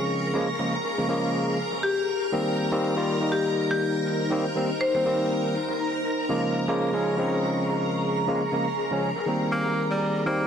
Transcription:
Already playing: tine electric piano C#3 F3 G#3 C4, ambient pad G#4 A#5 C#6, string machine A#4 A#5
0.10 closed hi-hat
0.24 closed hi-hat
0.34 tine electric piano C#3 F3 G#3 A#3
0.59 tine electric piano C#3 F3 G#3 A#3, snare, closed hi-hat
0.74 snare, closed hi-hat
0.84 closed hi-hat
0.98 tine electric piano C#3 F3 G#3 A#3
1.08 tine electric piano C#3 F3 G#3 A#3, closed hi-hat
1.23 closed hi-hat
1.58 ambient pad D#4, closed hi-hat
1.72 snare
1.83 marimba G4
2.05 ambient pad C5 A#5, closed hi-hat
2.22 closed hi-hat
2.32 tine electric piano D#3 G3 A#3 C4, closed hi-hat
2.57 closed hi-hat
2.71 tine electric piano D#3 G3 A#3 C4, snare
2.96 tine electric piano D#3 G3 A#3 F4
3.07 closed hi-hat
3.20 tine electric piano D#3 G3 A#3 D#4
3.32 marimba G4
3.46 snare
3.57 open hi-hat
3.71 marimba G4, snare
3.81 closed hi-hat
4.06 closed hi-hat
4.31 tine electric piano D#3 G3 A#3 C4
4.55 tine electric piano D#3 G3 A#3 C4, closed hi-hat
4.81 marimba C5, closed hi-hat
4.94 tine electric piano D#3 G3 A#3 C4, marimba C5
5.05 tine electric piano D#3 G3 A#3 C4, closed hi-hat
5.20 closed hi-hat
5.30 closed hi-hat
5.55 ambient pad G#4, closed hi-hat
5.68 ambient pad C#6, snare
5.80 closed hi-hat
6.05 closed hi-hat
6.19 closed hi-hat
6.29 tine electric piano C#3 F3 G#3 A#3, closed hi-hat
6.55 closed hi-hat
6.68 tine electric piano C#3 F3 G#3 A#3, snare
6.79 closed hi-hat
6.93 tine electric piano C#3 F3 G#3 C#4
7.04 closed hi-hat
7.17 tine electric piano C#3 F3 G#3 C4
7.29 closed hi-hat
7.43 snare
7.54 open hi-hat
7.68 snare
7.78 closed hi-hat
8.02 closed hi-hat
8.18 closed hi-hat
8.27 tine electric piano C#3 F3 G#3 A#3, closed hi-hat
8.52 tine electric piano C#3 F3 G#3 A#3, closed hi-hat
8.78 closed hi-hat
8.91 tine electric piano C#3 F3 G#3 C#4
9.02 closed hi-hat
9.16 snare
9.26 tine electric piano D#3 G3 A#3 C4, closed hi-hat
9.52 tenor saxophone A#3, ambient pad D#4, string machine A#4 A#5, closed hi-hat
9.66 snare
9.75 ambient pad C5, closed hi-hat
9.91 tenor saxophone G3
10.01 closed hi-hat
10.26 tine electric piano D#3 G3 A#3 C4, tenor saxophone A#3, closed hi-hat

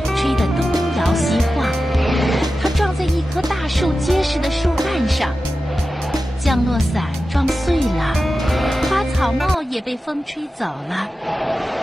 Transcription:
0.04 fingered electric bass C2, tenor saxophone G4, closed hi-hat
0.37 tine electric piano C3 F3 A#3 D4, kick, closed hi-hat
0.52 tenor saxophone F4
0.62 closed hi-hat
0.72 fingered electric bass E2, snare, closed hi-hat
0.97 tenor saxophone E4
1.05 tine electric piano C3 F3 A#3 E4, kick, closed hi-hat
1.21 tenor saxophone D4
1.39 fingered electric bass D2, tenor saxophone A#3, kick, closed hi-hat
1.64 tenor saxophone C4
1.73 closed hi-hat
1.95 kick
2.06 fingered electric bass C#2, tine electric piano C3 F3 A#3 C4
2.42 snare
2.64 snare
2.75 fingered electric bass D2, kick, closed hi-hat
3.08 kick, closed hi-hat
3.32 closed hi-hat
3.43 fingered electric bass C2, snare, closed hi-hat
3.75 tine electric piano C3 E3 G3 D4, tenor saxophone C4, kick, closed hi-hat
4.06 fingered electric bass A1, tenor saxophone C#4 D4, kick, closed hi-hat
4.39 tenor saxophone D#4 E4
4.44 closed hi-hat
4.65 kick
4.76 fingered electric bass C#2, tenor saxophone C4, snare, closed hi-hat
5.11 kick, closed hi-hat
5.44 fingered electric bass D2, closed hi-hat
5.78 kick, closed hi-hat
6.01 closed hi-hat
6.13 fingered electric bass C2, snare, closed hi-hat
6.44 tine electric piano C3 E3 G3 A3, kick, closed hi-hat
6.80 fingered electric bass E2, kick, closed hi-hat
7.14 closed hi-hat
7.35 kick
7.47 fingered electric bass A1, tenor saxophone C4, snare, closed hi-hat
7.68 kick
7.81 tenor saxophone E4, closed hi-hat
8.14 fingered electric bass A#1, tine electric piano C3 G#3 A#3 D4, tenor saxophone D#4, kick, closed hi-hat
8.23 tine electric piano D#4
8.38 snare
8.48 tenor saxophone C4, kick, closed hi-hat
8.71 closed hi-hat
8.82 fingered electric bass C2, snare, closed hi-hat
9.14 tenor saxophone C4, kick, closed hi-hat
9.40 tenor saxophone D4
9.49 fingered electric bass D#2, kick, closed hi-hat

